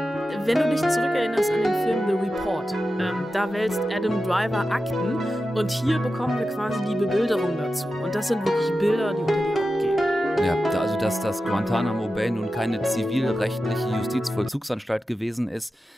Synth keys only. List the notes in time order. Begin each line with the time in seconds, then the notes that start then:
Already playing: D#3 C#4 F4 G#4
0.14 D#3 C#4 F4 G#4
0.53 D#3 C#4 F4 A#4
0.81 D#3 C#4 F4 A#4
1.50 D#3 C#4 F4 A#4
1.90 F#3 E4 G#4 B4
2.32 F#3 E4 G#4 B4
2.72 F#3 E4 G#4 B4
2.99 F#3 E4 G#4 A#4
3.08 B4
3.69 F#3 E4 G#4 B4
4.08 B2 A3 E4 C#5
4.50 B2 A3 E4 E5
4.90 B2 A3 E4 B4
5.17 B2 A3 E4 E5
5.87 B2 A3 E4 C#5
6.26 C#3 B3 F#4 D#5
6.68 C#3 B3 F#4 D#5
7.08 C#3 B3 F#4 D#5 F#5
7.35 C#3 B3 F#4 C#5 D#5
7.64 F#5
7.91 A#5
8.06 B5
8.19 G#5
8.34 F#5
8.44 D#3 C#4 F4 G#4
8.87 D#3 C#4 F4 G4
9.26 D#3 C#4 F4 A#4
9.54 D#3 C#4 F4 G4
10.23 D#3 C#4 F4 G4
10.63 F#3 E4 G#4 B4
11.05 F#3 E4 G#4 C#5
11.44 F#3 E4 G#4 B4
11.72 F#3 E4 G#4 B4
12.43 E5
12.55 G#5
12.70 F#5
12.81 B2 A3 E4 C#5
13.23 B2 A3 E4 A4
13.62 B2 A3 E4 F#4
13.90 B2 A3 E4 E5